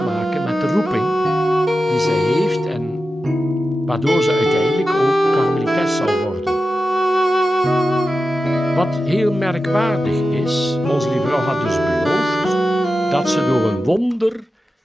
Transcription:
0.00 1.10 F#3 medium
0.00 1.09 G#3 medium
0.00 0.08 F#4 medium
0.00 1.10 A#4 medium
0.00 1.10 B4 medium
0.07 0.46 F4 medium
0.47 0.88 D#4 medium
0.86 1.65 F#4 loud
1.24 1.97 D#3 medium
1.24 1.97 C#4 medium
1.24 1.98 F#4 medium
1.24 1.98 F5 medium
1.67 2.82 A#4 loud
2.04 3.13 D#3 medium
2.04 3.13 C#4 medium
2.04 3.14 F4 medium
2.04 3.14 F#4 medium
3.24 4.44 C#3 medium
3.24 4.45 B3 medium
3.24 4.45 D#4 medium
3.24 4.46 E4 medium
4.07 4.82 A4 loud
4.44 5.17 E3 medium
4.44 5.17 D4 medium
4.44 5.18 G4 medium
4.44 5.18 F#5 medium
4.87 5.62 G4 loud
5.24 6.04 E3 medium
5.24 6.05 D4 medium
5.24 5.33 G#4 medium
5.24 6.05 F#5 medium
5.33 6.09 A4 medium
5.67 6.03 E4 medium
6.04 7.49 G#3 medium
6.04 7.49 F#4 medium
6.04 6.23 G#4 medium
6.04 7.50 A#4 medium
6.04 7.50 B4 medium
6.47 8.09 F#4 loud
7.64 8.37 C#3 medium
7.64 8.37 B3 medium
7.64 8.38 E4 medium
7.64 8.38 D#5 loud
8.07 9.26 E4 medium
8.44 9.53 C#3 medium
8.44 9.53 B3 medium
8.44 9.54 E4 medium
8.44 8.52 D5 medium
8.53 9.57 D#5 medium
9.64 10.00 C#3 medium
9.64 10.01 B3 medium
9.64 10.08 B3 medium
9.64 10.01 E4 medium
9.64 10.01 D#5 medium
10.04 10.84 C#3 medium
10.04 10.44 G#3 medium
10.04 10.85 B3 medium
10.04 10.85 E4 medium
10.04 10.85 G#4 medium
10.45 10.86 B3 medium
10.84 11.57 D3 medium
10.84 11.56 E3 medium
10.84 11.27 C#4 medium
10.84 11.57 F#4 medium
10.84 11.58 G4 medium
11.25 11.67 D4 loud
11.64 12.44 E3 medium
11.64 12.45 D4 medium
11.64 12.04 E4 medium
11.64 12.45 F#4 medium
11.64 12.45 A4 medium
12.05 12.46 D4 loud
12.44 13.17 F#3 medium
12.44 13.17 G#3 medium
12.44 12.86 F#4 loud
12.44 13.17 A#4 medium
12.44 13.18 B4 medium
12.84 13.24 F4 loud
13.24 13.97 G#3 medium
13.24 13.75 D#4 medium
13.24 13.97 F#4 medium
13.24 13.97 A#4 medium
13.24 13.97 B4 medium

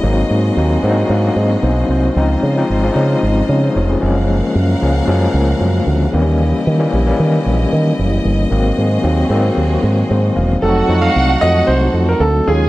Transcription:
0.00 0.23 G#1 loud
0.00 0.43 F#3 medium
0.00 0.43 A#3 medium
0.00 2.14 G#4 medium
0.00 2.12 D#5 medium
0.04 2.14 C4 medium
0.04 0.43 C4 medium
0.04 0.44 D#4 loud
0.04 2.14 F#4 medium
0.30 0.50 G#2 medium
0.57 0.76 D#2 medium
0.57 0.77 F#3 medium
0.57 0.77 A#3 medium
0.57 0.77 C4 medium
0.57 0.77 D#4 medium
0.83 1.03 G#2 medium
0.83 1.60 F#3 medium
0.83 1.60 A#3 medium
0.83 1.60 C4 medium
0.83 0.91 D4 medium
0.83 1.08 F#5 medium
0.91 1.64 D#4 medium
1.10 1.29 G#2 loud
1.10 1.35 F5 medium
1.36 1.55 G#2 medium
1.36 1.61 D#5 medium
1.63 1.82 B1 loud
1.63 1.88 C5 medium
1.89 2.08 C2 medium
1.89 2.15 C5 medium
2.16 2.35 C#2 loud
2.16 8.47 C#3 medium
2.16 2.45 F3 medium
2.16 2.45 G#3 medium
2.16 2.45 C4 medium
2.16 2.46 D#4 medium
2.16 4.00 F4 medium
2.16 4.00 C5 medium
2.16 4.00 D#5 medium
2.43 2.62 C#3 medium
2.57 2.75 F3 medium
2.57 2.75 G#3 medium
2.57 2.76 C4 medium
2.57 2.76 D#4 medium
2.70 2.89 G#1 medium
2.84 3.59 F3 medium
2.84 3.60 G#3 medium
2.84 3.48 C4 medium
2.84 2.90 C#4 medium
2.92 3.15 C#3 medium
2.92 3.53 D#4 medium
3.23 3.42 G#1 medium
3.49 3.68 C#3 medium
3.49 3.62 C4 soft
3.49 3.62 G#4 medium
3.63 3.75 D#4 medium
3.63 3.75 C5 medium
3.76 3.95 F1 loud
3.76 3.89 F4 medium
3.76 3.89 C#5 medium
3.89 4.14 C4 medium
3.89 4.14 G#4 medium
4.00 4.41 F#1 loud
4.00 4.65 F3 medium
4.00 4.65 G#3 medium
4.00 4.66 A#3 medium
4.00 4.66 C#4 loud
4.00 6.11 A#4 medium
4.00 6.11 F5 medium
4.00 6.10 F#5 medium
4.55 4.74 F#2 medium
4.81 5.01 C#2 medium
4.81 5.00 F3 medium
4.81 5.00 G#3 medium
4.81 5.01 A#3 medium
4.81 5.01 C#4 medium
5.07 5.27 F#2 medium
5.07 5.83 F3 medium
5.07 5.84 G#3 medium
5.07 5.14 A3 medium
5.07 5.84 C#4 medium
5.14 5.87 A#3 medium
5.34 5.53 C#2 loud
5.61 5.80 F#2 medium
5.87 6.06 D2 loud
6.11 6.52 D#2 loud
6.11 6.66 E3 medium
6.11 6.66 G3 medium
6.11 6.66 A#3 medium
6.11 6.20 C4 medium
6.11 8.48 E4 medium
6.11 8.48 G4 medium
6.11 10.58 D#5 medium
6.20 6.69 C#4 loud
6.67 6.86 D#3 medium
6.79 6.98 E3 medium
6.79 6.98 G3 medium
6.79 6.98 A#3 medium
6.79 6.99 C#4 medium
6.93 7.12 A#1 medium
7.06 7.82 E3 medium
7.06 7.82 G3 medium
7.06 7.82 A#3 medium
7.06 7.82 C#4 medium
7.20 7.38 D#3 medium
7.46 7.65 A#1 medium
7.73 7.92 D#3 medium
7.99 8.18 F#1 medium
8.25 8.44 G1 loud
8.50 8.70 G#1 loud
8.50 8.89 D#3 medium
8.50 8.90 F#3 medium
8.50 8.90 A#3 medium
8.50 10.60 C4 medium
8.50 8.90 C4 medium
8.50 10.60 F#4 medium
8.50 10.60 G#4 medium
8.78 8.97 G#2 medium
9.03 9.23 D#2 medium
9.03 9.23 D#3 medium
9.03 9.23 F#3 medium
9.03 9.23 A#3 medium
9.03 9.24 C4 medium
9.30 9.49 G#2 loud
9.30 10.06 D#3 medium
9.30 10.07 F#3 medium
9.30 10.07 A#3 medium
9.30 10.07 C4 medium
9.57 9.76 D#2 medium
9.83 10.02 G#2 medium
10.09 10.29 G#2 loud
10.09 10.34 C5 medium
10.36 10.56 E1 loud
10.36 10.61 F5 medium
10.62 10.81 F1 medium
10.62 12.45 F#3 medium
10.62 10.82 F#3 medium
10.62 10.82 A3 medium
10.62 10.82 C4 medium
10.62 12.45 D#4 medium
10.62 10.83 D#4 medium
10.62 12.18 F#4 medium
10.62 11.04 A4 medium
10.62 12.46 A4 medium
10.62 12.18 F#5 loud
10.88 11.08 F2 medium
10.88 11.27 F#3 medium
10.88 10.96 G#3 soft
10.88 11.28 C4 medium
10.88 11.28 D#4 medium
10.95 11.31 A3 medium
11.02 11.42 F5 medium
11.16 11.35 C2 medium
11.41 11.61 F2 loud
11.41 12.17 F#3 medium
11.41 12.18 A3 medium
11.41 12.18 C4 medium
11.41 12.18 F#4 medium
11.41 11.69 D#5 loud
11.67 11.87 C2 loud
11.67 12.09 C5 medium
11.94 12.13 F2 medium
12.09 12.21 A#4 medium
12.20 12.40 D2 loud
12.20 12.48 A4 medium
12.46 12.69 D#2 medium
12.46 12.69 D#3 medium
12.46 12.53 F3 medium
12.46 12.69 G#3 medium
12.46 12.69 C#4 medium
12.46 12.69 F4 medium
12.46 12.69 G#4 medium
12.46 12.69 G#4 loud
12.46 12.69 G#5 loud
12.52 12.69 F#3 medium

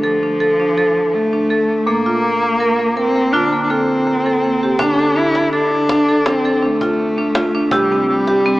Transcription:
0.00 1.82 D3 medium
0.00 1.15 F3 medium
0.00 0.23 A4 medium
0.23 0.40 D4 medium
0.40 0.59 A4 medium
0.60 0.77 D4 medium
0.78 1.14 A4 medium
1.13 1.88 A3 medium
1.33 1.50 D4 medium
1.50 1.87 A4 medium
1.87 3.30 A#2 medium
1.87 2.98 A#3 medium
1.87 2.06 A#3 medium
2.06 2.43 F4 medium
2.43 2.60 A#3 medium
2.60 2.79 A#4 medium
2.79 2.97 A#3 medium
2.96 3.34 C4 medium
2.96 3.16 A#4 medium
3.16 3.33 A#3 medium
3.32 4.76 D3 medium
3.32 3.62 D4 medium
3.32 3.52 F4 medium
3.53 3.70 A#3 medium
3.63 3.72 D4 medium
3.70 4.82 C4 medium
3.70 4.06 A4 medium
4.07 4.26 A#3 medium
4.26 4.43 A4 soft
4.44 4.62 A#3 medium
4.63 4.80 G4 medium
4.79 7.68 D3 medium
4.79 4.99 D4 medium
4.79 5.18 D4 medium
4.79 cajon bass medium
4.99 5.16 A4 medium
5.16 5.53 D4 medium
5.16 5.53 E4 medium
5.35 cajon slap soft
5.53 6.29 D4 medium
5.53 5.89 A4 medium
5.89 6.08 D4 medium
5.89 cajon bass medium
5.89 cajon slap soft
6.09 6.26 A4 medium
6.26 6.66 C4 medium
6.26 6.45 D4 medium
6.26 cajon slap soft
6.45 6.62 A4 medium
6.45 cajon slap soft
6.63 7.74 A3 medium
6.63 6.82 D4 medium
6.81 7.18 F4 medium
6.81 cajon bass soft
7.18 7.35 D4 medium
7.35 7.55 F4 medium
7.35 cajon slap medium
7.55 7.72 D4 medium
7.71 8.59 C3 medium
7.71 8.09 G3 medium
7.71 7.91 G4 medium
7.71 cajon bass medium
7.92 8.28 C4 medium
8.10 8.59 G3 medium
8.27 8.45 G4 medium
8.27 cajon slap soft
8.46 8.59 C4 medium

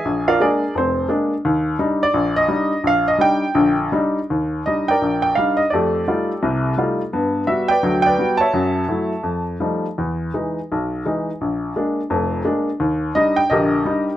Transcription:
0.00 0.24 G#4 medium
0.00 0.23 G#5 medium
0.05 0.35 A#1 medium
0.28 0.40 F4 medium
0.28 0.40 A#4 medium
0.28 0.40 D5 medium
0.28 0.40 F5 medium
0.40 0.63 G#3 medium
0.40 0.63 A#3 soft
0.40 0.63 D4 medium
0.40 0.73 G#4 medium
0.40 0.73 A#4 medium
0.40 0.73 D5 medium
0.75 1.05 F1 medium
0.75 1.10 C4 medium
0.75 1.09 C5 medium
1.09 1.33 G#3 medium
1.09 1.33 A#3 medium
1.09 1.33 D4 medium
1.45 1.75 D#2 medium
1.79 2.02 G3 medium
1.79 2.03 D4 medium
1.79 2.03 D#4 medium
2.03 2.35 D5 loud
2.14 2.44 A#1 medium
2.36 2.81 D#5 loud
2.48 2.72 G3 medium
2.48 2.72 D4 medium
2.48 2.72 D#4 medium
2.84 3.14 A#1 medium
2.84 3.07 F5 medium
3.08 3.20 D#5 medium
3.18 3.43 G3 medium
3.18 3.43 D4 medium
3.18 3.43 D#4 medium
3.18 3.75 G5 loud
3.54 3.87 A#1 medium
3.54 3.87 D3 medium
3.92 4.18 G3 medium
3.92 4.18 D4 medium
3.92 4.18 D#4 medium
4.30 4.61 D#2 medium
4.66 4.90 G3 soft
4.66 4.90 D4 soft
4.66 4.91 D#4 medium
4.66 4.89 D#5 medium
4.88 5.57 A#4 medium
4.88 5.57 D5 medium
4.88 5.21 G5 medium
5.02 5.32 A#1 medium
5.22 5.36 G5 medium
5.35 5.61 G3 soft
5.35 5.61 D4 soft
5.35 5.61 D#4 medium
5.35 5.59 F5 medium
5.57 5.72 D#5 medium
5.70 6.03 F2 medium
5.70 6.04 A3 medium
5.70 6.96 G4 medium
5.70 6.94 D5 medium
5.75 6.96 A4 medium
6.08 6.31 G3 soft
6.08 6.31 A3 soft
6.08 6.31 D#4 soft
6.08 6.31 F4 medium
6.43 6.73 C2 medium
6.43 6.73 C3 medium
6.78 7.01 G3 medium
6.78 7.01 A3 soft
6.78 7.01 D#4 soft
6.78 7.01 F4 medium
7.13 7.43 G2 medium
7.13 7.43 B3 medium
7.47 7.71 G3 soft
7.47 7.71 B3 soft
7.47 7.71 F#4 medium
7.47 7.70 E5 medium
7.68 8.05 B4 medium
7.68 8.05 D5 medium
7.68 8.01 G5 loud
7.83 8.13 D2 medium
7.83 8.13 F#3 medium
8.02 8.50 D5 medium
8.02 8.36 G5 loud
8.07 8.51 B4 medium
8.19 8.42 G3 soft
8.19 8.42 B3 soft
8.19 8.42 F#4 medium
8.37 9.20 C#5 medium
8.37 9.21 E5 medium
8.37 9.42 A5 medium
8.53 8.83 F#2 medium
8.53 8.83 F#3 medium
8.88 9.12 F#3 soft
8.88 9.12 A3 soft
8.88 9.12 E4 medium
9.23 9.55 F2 medium
9.60 9.85 F3 medium
9.60 9.85 G3 soft
9.60 9.85 A3 soft
9.60 9.86 D#4 medium
9.98 10.29 E2 medium
10.34 10.58 E3 soft
10.34 10.58 G#3 soft
10.34 10.58 D#4 medium
10.72 11.02 B1 medium
11.06 11.29 E3 medium
11.06 11.29 G#3 soft
11.06 11.30 D#4 medium
11.41 11.71 A#1 medium
11.76 12.00 G#3 medium
11.76 12.00 A#3 soft
11.76 12.00 D4 medium
12.10 12.41 F1 medium
12.10 12.41 F2 medium
12.45 12.69 G#3 medium
12.45 12.69 A#3 medium
12.45 12.69 D4 medium
12.80 13.11 D#2 medium
13.15 13.39 G3 medium
13.15 13.39 D4 medium
13.15 13.40 D#4 medium
13.15 13.36 D#5 medium
13.36 13.51 G5 medium
13.50 13.81 A#1 medium
13.50 13.81 D3 medium
13.50 14.16 G4 medium
13.50 14.16 A#4 medium
13.50 14.03 D#5 medium
13.85 14.09 G3 medium
13.85 14.09 D4 medium
13.85 14.09 D#4 medium

